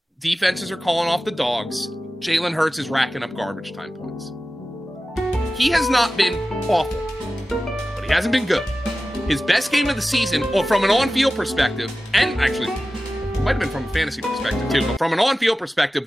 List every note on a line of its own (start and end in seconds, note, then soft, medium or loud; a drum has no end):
0.46 1.64 G2 soft
0.46 1.03 D3 soft
0.46 1.05 A3 soft
0.46 1.66 B3 soft
0.51 1.66 F#4 soft
1.04 1.64 D3 soft
1.04 1.64 G3 soft
1.04 1.65 A3 soft
1.04 1.65 E4 soft
1.59 2.79 G#2 soft
1.59 2.80 D#3 soft
1.65 2.82 A#3 soft
1.65 2.83 C4 soft
1.70 2.84 G4 soft
2.80 3.98 G2 soft
2.80 3.28 D3 soft
2.80 3.30 A3 soft
2.80 4.00 B3 soft
2.84 4.00 F#4 soft
3.29 3.98 D3 soft
3.29 3.99 G3 soft
3.29 3.99 A3 soft
3.29 4.00 E4 soft
3.55 3.75 B4 soft
3.68 3.91 A4 soft
3.84 4.04 G4 soft
3.98 5.15 D2 soft
3.98 5.16 D3 soft
3.98 4.55 E3 soft
3.98 5.17 C4 soft
4.03 4.58 F#4 soft
4.56 5.15 E3 soft
4.56 5.16 F#3 soft
4.56 5.16 D4 soft
4.56 5.17 F#4 soft
4.73 4.82 A4 soft
4.81 4.90 C5 soft
4.87 4.99 D5 soft
4.95 5.06 E5 soft
5.02 5.11 F#5 soft
5.08 5.18 A5 soft
5.16 5.59 G1 medium
5.16 5.33 F#4 medium
5.16 kick soft
5.16 ride soft
5.32 5.43 A3 medium
5.32 5.43 B3 soft
5.32 5.44 D4 soft
5.32 5.44 F#4 medium
5.32 5.74 A4 medium
5.32 5.72 A4 medium
5.32 kick medium
5.32 ride medium
5.45 hi-hat pedal soft
5.63 5.74 F#1 medium
5.63 ride soft
5.74 6.30 B1 medium
5.74 6.01 B4 medium
5.74 6.02 B4 medium
5.74 kick soft
5.74 ride soft
5.91 6.30 A3 medium
5.91 6.30 B3 soft
5.91 6.30 D4 soft
5.91 6.31 F#4 medium
6.04 cross-stick medium
6.04 hi-hat pedal soft
6.04 ride medium
6.20 6.48 A4 medium
6.20 6.50 A4 medium
6.33 6.76 A1 medium
6.33 kick soft
6.33 ride soft
6.48 6.61 G3 medium
6.48 6.61 C#4 medium
6.48 6.61 D#4 medium
6.48 6.62 E4 medium
6.48 7.33 A4 medium
6.48 7.35 A4 medium
6.62 hi-hat pedal soft
6.62 ride soft
6.78 6.90 A#1 medium
6.78 ride soft
6.91 7.18 E1 medium
6.91 kick soft
6.91 ride soft
7.09 ride soft
7.20 7.47 G1 medium
7.20 7.36 G3 soft
7.20 7.37 C#4 soft
7.20 7.37 D#4 soft
7.20 7.37 E4 soft
7.20 cross-stick soft
7.20 hi-hat pedal soft
7.38 ride soft
7.49 8.05 G#1 medium
7.49 7.66 A#3 medium
7.49 7.66 C4 medium
7.49 7.66 D#4 medium
7.49 7.66 F4 medium
7.49 7.58 A#4 medium
7.49 7.56 A#4 medium
7.49 kick soft
7.49 ride soft
7.67 8.05 D5 medium
7.78 hi-hat pedal soft
7.78 ride soft
7.96 ride soft
8.08 8.52 D#2 medium
8.08 8.36 D#5 medium
8.08 kick soft
8.08 ride soft
8.24 8.35 A#3 medium
8.24 8.36 C4 medium
8.24 8.36 D#4 soft
8.24 8.37 G#4 medium
8.38 cross-stick soft
8.38 hi-hat pedal soft
8.38 ride soft
8.55 8.66 C2 medium
8.55 8.82 D5 medium
8.55 8.85 D5 medium
8.55 ride soft
8.67 9.10 B1 medium
8.67 kick soft
8.67 ride soft
8.85 9.69 D5 medium
8.85 9.73 D5 medium
8.85 snare medium
8.85 ride medium
8.97 hi-hat pedal soft
9.14 9.25 D2 medium
9.14 9.52 G#3 soft
9.14 9.52 C4 soft
9.14 9.53 D4 soft
9.14 9.53 G4 medium
9.14 ride medium
9.26 9.81 E2 medium
9.26 kick soft
9.56 cross-stick soft
9.56 hi-hat pedal medium
9.56 ride medium
9.72 9.83 C5 medium
9.72 9.84 C5 medium
9.72 ride soft
9.84 10.39 A1 medium
9.84 10.11 D5 medium
9.84 10.13 D5 medium
9.84 kick soft
9.84 ride soft
10.12 10.40 C5 medium
10.12 10.41 C5 medium
10.12 hi-hat pedal soft
10.12 ride soft
10.31 10.70 B3 medium
10.31 10.70 C4 soft
10.31 10.70 E4 soft
10.31 10.70 G4 medium
10.31 ride soft
10.41 10.98 E1 medium
10.41 10.58 C5 medium
10.41 kick soft
10.41 ride soft
10.59 10.69 A4 medium
10.59 10.73 A4 medium
10.70 10.87 B4 medium
10.70 10.90 B4 medium
10.70 cross-stick medium
10.70 hi-hat pedal soft
10.70 ride soft
10.89 11.73 A4 medium
10.89 snare medium
10.89 ride medium
11.00 11.56 D2 medium
11.19 ride soft
11.30 hi-hat pedal soft
11.30 ride medium
11.48 11.86 A3 soft
11.48 11.87 C4 soft
11.48 11.87 E4 soft
11.48 11.87 F#4 medium
11.59 12.14 A1 medium
11.59 kick soft
11.59 ride soft
11.88 cross-stick medium
11.88 hi-hat pedal medium
11.88 ride soft
12.05 ride soft
12.17 12.61 G1 medium
12.17 12.45 A3 soft
12.17 12.45 B3 soft
12.17 12.45 D4 soft
12.17 12.47 F#4 soft
12.17 12.36 F#4 medium
12.17 kick soft
12.17 snare soft
12.17 ride soft
12.22 12.27 F#4 medium
12.35 12.65 A4 medium
12.35 12.66 A4 medium
12.35 kick soft
12.46 12.62 A3 medium
12.46 12.63 B3 medium
12.46 12.63 D4 medium
12.46 12.63 A4 medium
12.46 hi-hat pedal soft
12.46 ride medium
12.64 14.18 G4 medium
12.64 14.19 G4 medium
12.64 muted upright bass stroke soft
12.64 snare soft
12.64 ride soft
12.76 13.19 B1 medium
12.76 kick soft
12.76 ride soft
12.94 snare soft
13.06 cross-stick medium
13.06 hi-hat pedal soft
13.06 ride soft
13.22 13.33 F#1 medium
13.34 13.61 G1 medium
13.34 13.77 A3 medium
13.34 13.78 B3 soft
13.34 13.78 D4 soft
13.34 13.78 F#5 medium
13.34 kick soft
13.34 ride soft
13.62 13.90 F#1 medium
13.62 hi-hat pedal soft
13.62 ride medium
13.93 14.36 D2 medium
13.93 kick soft
13.93 ride soft
14.21 14.37 A3 medium
14.21 14.38 B3 soft
14.21 14.42 B3 medium
14.21 14.37 D4 soft
14.21 14.38 F#4 medium
14.21 14.42 B4 medium
14.21 cross-stick soft
14.21 hi-hat pedal medium
14.21 ride medium
14.39 14.69 C4 medium
14.39 14.70 C5 medium
14.39 muted upright bass stroke soft
14.39 snare soft
14.39 ride soft
14.51 14.97 C2 medium
14.51 14.67 G#3 medium
14.51 14.67 B3 medium
14.51 14.67 C#4 medium
14.51 14.67 D#4 medium
14.51 14.67 F#4 medium
14.51 kick soft
14.51 ride medium
14.68 14.94 A3 medium
14.68 14.94 C4 medium
14.68 14.94 D4 medium
14.68 14.94 E4 medium
14.68 14.80 E4 medium
14.68 14.94 G4 medium
14.68 14.82 E5 medium
14.80 14.97 C4 medium
14.80 14.97 C5 medium
14.80 snare medium
14.80 hi-hat pedal soft
14.80 ride medium